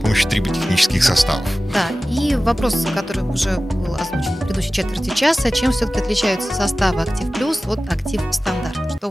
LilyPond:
<<
  \new Staff \with { instrumentName = "Analog polysynth" } { \time 4/4 \key e \lydian \tempo 4 = 107 << { r1 | r2. a''16 g''16 fis''16 d''16~ | d''16 r4 r16 cis''16 b'4.~ b'16 fis'8~ | fis'16 gis'4. r4 r16 b'8 dis''8 | } \\ { <fis g d' e' fis' b'>1~ | <fis g d' e' fis' b'>1 | r1 | r1 | } >> }
  \new Staff \with { instrumentName = "Horn section" } { \time 4/4 \key e \lydian r16 <b d' g'>16 r16 <b d' fis'>16 <b d' g'>16 <b d' fis'>16 r16 <b d' g'>16 <b g' b'>8 r4. | r1 | r8 <b dis' fis'>16 r4. r16 <b dis' fis'>16 r16 <b dis' fis'>8. r16 | r8 <b dis' fis'>16 r4. r16 <b dis' fis'>16 r16 <b dis' fis'>8 r8 | }
  \new Staff \with { instrumentName = "Clean electric guitar" } { \time 4/4 \key e \lydian r8 gis16 b16 d'16 r8 cis'16 r16 cis'16 d'16 r8 b16 r16 cis'16 | r8 gis16 b16 d'16 r8 cis'16 r16 cis'16 d'16 r8 b16 r16 cis'16 | r8 gis16 b16 dis'16 r8 cis'16 r16 cis'16 dis'16 r8 b16 r16 cis'16 | r8 gis16 b16 dis'16 r8 cis'16 r16 cis'16 dis'16 r8 b16 r16 cis'16 | }
  \new Staff \with { instrumentName = "FM bass" } { \clef bass \time 4/4 \key e \lydian e,8 r16 e8 r16 b,8 r8 g,8 r8 d,8 | e,8 r16 e8 r16 b,8 g,16 r16 fis,16 d,16 r16 d,16 e,16 fis,,16 | gis,,8 r16 gis,,16 r8 b,,8 b,,8 r4 fis,,8 | gis,,8 gis,,8 r8 b,,8 fis,,8 fis,,8 gis,,8 dis,8 | }
  \new DrumStaff \with { instrumentName = "Drums" } \drummode { \time 4/4 <hh bd>8 <hh bd>16 hh16 <hc hh sn>8 <hh bd>8 <hh bd>8 <hh bd>8 <hc hh sn>8 hh16 hh16 | <hh bd>8 <hh bd>16 hh16 <hc hh sn>8 <hh bd>8 <hh bd>8 <hh bd>8 <hh sn>16 tommh16 <hho toml>16 <hh tomfh>16 | <hh bd>8 <hh bd>16 hh16 <hc hh sn>8 <hh bd>8 <hh bd>8 <hh bd>8 <hc hh sn>8 hh16 hh16 | <hh bd>8 <hh bd>16 hh16 <hc hh sn>8 hh8 <hh bd>8 <hh bd>8 <hc hh sn>8 hh16 hh16 | }
>>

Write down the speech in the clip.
помощью триботехнических составов. Да, и вопрос, который уже был озвучен в предыдущей четверти часа, чем все-таки отличаются составы «Актив Плюс» от «Актив Стандарт»? Что